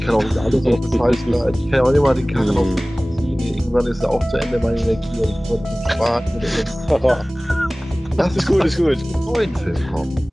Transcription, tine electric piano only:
Already playing: A2 E3 C4 E4
0.10 C4
0.31 A2
0.51 E3
0.72 E4
0.92 E4
1.13 A2
1.33 E3
1.54 A2
1.74 C4
1.95 A2
2.16 E3
2.36 E4
2.57 E4
2.77 A2
2.98 E3
3.18 A2
3.39 C4
3.59 E3
3.80 G3
4.00 E5
4.21 E5
4.42 E3
4.62 G3
4.83 E3
5.03 E4
5.24 E3
5.44 G3
5.65 E5
5.85 E5
6.06 E3
6.26 G3
6.47 E3
6.68 E4
6.88 C3
7.09 E3
7.29 E4
7.50 E4
7.70 C3
7.91 E3
8.11 C3
8.32 C4
8.52 C3
8.73 E3
8.94 E4
9.14 E4
9.35 C3
9.55 E3
9.76 C3
9.96 C4
10.17 A2

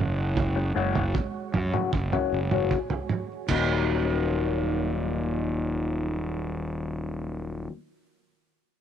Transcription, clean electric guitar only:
0.56 muted clean electric guitar stroke
0.75 C#3 F#3 C#4 F#4
1.14 muted clean electric guitar stroke
1.74 C#3 F#3 C#4 F#4
1.93 muted clean electric guitar stroke
2.13 C#3 F#3 C#4 F#4
2.52 C#3 F#3 C#4 F#4
2.91 muted clean electric guitar stroke
3.49 D#2 A#2 D#3 F#3 A#3
3.53 D#4

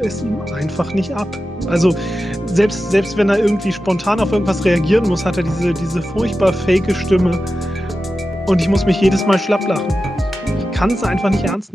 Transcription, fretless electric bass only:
Already playing: F1
1.61 A#1
4.18 C2
6.18 E1
8.75 F1
9.04 C2
10.47 G#1
11.04 A#1
11.32 F1

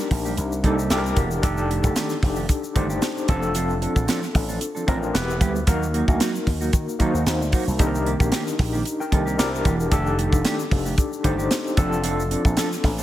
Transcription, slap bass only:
0.11 A#1
0.37 C2
0.64 C2
0.90 C2
1.17 E1
1.43 F1
1.84 F1
2.23 F1
2.76 G1
3.28 F1
3.96 A#1
4.35 A1
4.88 A1
5.14 E1
5.41 D2
5.67 D#2
6.08 D2
6.47 D#2
6.73 D#3
7.00 D#3
7.14 D#2
7.26 D#2
7.41 D2
7.67 C2
7.79 C2
8.20 A#1
8.59 A#1
9.12 C2
9.38 C2
9.65 E1
9.91 F1
10.32 F1
10.71 F1
11.24 G1
11.78 F1
12.45 A#1
12.84 A1

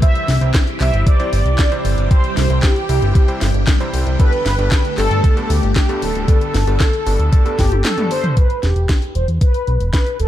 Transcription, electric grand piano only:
0.02 C3 G3 C4 E4 C5
0.41 C3 G3 C4 E4 C5
0.80 C3 G3 C4 E4 C5
1.20 C3 G3 C4 E4 C5
1.72 C3 G3 C4 E4 C5
2.11 C3 G3 C4 E4 C5
2.50 C3 G3 C4 E4 C5
2.89 C3 G3 C4 E4 C5
3.28 C3 G3 C4 E4 C5
3.80 C3 G3 C4 E4 C5
4.20 G2 G3 B3 D4 A4
4.59 G2 G3 B3 D4 A4
4.98 G2 G3 B3 D4 A4
5.37 G2 G3 B3 D4 A4
5.89 G2 G3 B3 D4 A4
6.28 G2 G3 B3 D4 A4
6.67 G2 G3 B3 D4 A4
7.06 G2 G3 B3 D4 A4
7.46 G2 G3 B3 D4 A4
7.98 G2 G3 B3 D4 A4

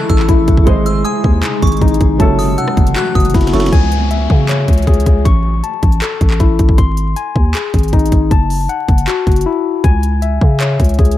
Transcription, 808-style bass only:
0.10 A1
0.29 A1
0.48 A1
0.67 G#1
1.24 D#2
1.62 G#1
1.82 G#1
2.01 G#1
2.20 F#1
2.77 F#1
3.15 F#1
3.34 F#1
3.53 F#1
3.73 C#2
4.30 C#3
4.68 C#2
4.87 C#2
5.06 C#2
5.25 A1
5.83 A1
6.21 A1
6.40 A1
6.59 A1
6.78 G#1
7.36 D#2
7.74 G#1
7.93 G#1
8.12 G#1
8.31 F#1
8.88 F#1
9.27 F#1
9.84 C#2
10.41 C#3
10.80 C#2
10.99 C#2

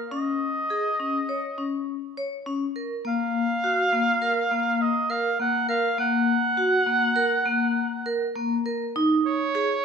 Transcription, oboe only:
0.12 D#5
3.07 F5
4.81 D#5
5.10 F5
5.41 F#5
5.69 F5
5.99 F#5
9.26 C#5

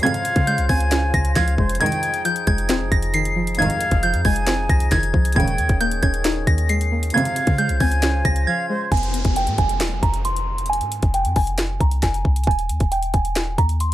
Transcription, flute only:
0.03 F5
0.69 G#5
1.36 F5
1.58 C5
1.81 G5
3.58 F5
4.25 G#5
5.36 G5
7.14 F5
7.81 G#5
8.47 F5
8.70 C5

